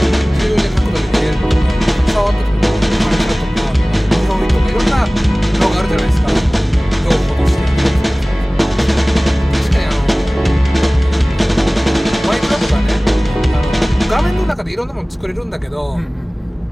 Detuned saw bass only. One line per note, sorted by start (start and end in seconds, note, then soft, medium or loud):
0.00 0.39 C#2 loud
0.40 0.76 E1 medium
0.77 1.34 G#1 loud
1.33 2.25 D#1 loud
2.26 2.84 G#1 loud
2.82 3.74 D#1 loud
3.75 4.32 G#1 loud
4.31 5.23 D#1 loud
5.24 5.82 G#1 loud
5.80 6.56 D#1 loud
6.55 6.72 G#1 medium
6.73 7.30 F#1 loud
7.29 8.21 C#2 loud
8.22 8.80 F#1 loud
8.78 9.70 C#2 loud
9.71 10.29 F#1 loud
10.27 11.19 C#2 loud
11.21 11.78 F#1 loud
11.76 11.95 C#2 loud
12.70 13.27 G#1 loud
13.25 14.17 D#1 loud
14.19 14.52 G#1 loud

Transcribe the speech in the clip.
自由な角度でやれること、はい。触った時のこの反射とかはい。匂いとかいろんなのがあるじゃないですか、はいはい情報として、そうそうそうそうありますね。うん。確かにあのなえっ、とマイクラとかねはいあの画面の中でいろんなもの作れるんだけど、うんうん